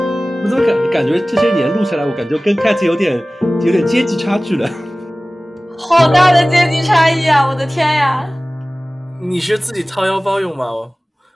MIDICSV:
0, 0, Header, 1, 2, 480
1, 0, Start_track
1, 0, Tempo, 797872
1, 1549, Tempo, 839161
1, 1550, Time_signature, 4, 2, 24, 8
1, 2509, Tempo, 887574
1, 3469, Tempo, 917431
1, 5937, End_track
2, 0, Start_track
2, 0, Title_t, "Grand piano"
2, 0, Program_c, 0, 0
2, 0, Control_c, 0, 64, 127
2, 0, Note_on_c, 0, 54, 49
2, 0, Note_on_c, 0, 58, 45
2, 0, Note_on_c, 0, 60, 56
2, 0, Note_on_c, 0, 72, 103
2, 346, Note_on_c, 0, 70, 91
2, 357, Note_off_c, 0, 72, 0
2, 798, Note_off_c, 0, 70, 0
2, 824, Note_on_c, 0, 74, 101
2, 1282, Note_off_c, 0, 54, 0
2, 1283, Note_off_c, 0, 58, 0
2, 1285, Note_off_c, 0, 60, 0
2, 1312, Control_c, 0, 64, 0
2, 1402, Control_c, 0, 64, 127
2, 1552, Note_on_c, 0, 72, 77
2, 1572, Note_off_c, 0, 74, 0
2, 2028, Note_on_c, 0, 53, 43
2, 2033, Note_on_c, 0, 57, 38
2, 2036, Note_on_c, 0, 58, 46
2, 2263, Note_on_c, 0, 70, 65
2, 2288, Note_off_c, 0, 72, 0
2, 2360, Note_off_c, 0, 53, 0
2, 2363, Note_off_c, 0, 57, 0
2, 2364, Note_off_c, 0, 58, 0
2, 3201, Note_off_c, 0, 70, 0
2, 3443, Note_on_c, 0, 48, 66
2, 3462, Note_on_c, 0, 60, 60
2, 3476, Control_c, 0, 64, 0
2, 3480, Note_on_c, 0, 63, 60
2, 3495, Note_on_c, 0, 70, 59
2, 3516, Note_on_c, 0, 74, 73
2, 3560, Control_c, 0, 64, 127
2, 5381, Note_off_c, 0, 48, 0
2, 5399, Note_off_c, 0, 60, 0
2, 5417, Note_off_c, 0, 63, 0
2, 5432, Note_off_c, 0, 70, 0
2, 5453, Note_off_c, 0, 74, 0
2, 5937, End_track
0, 0, End_of_file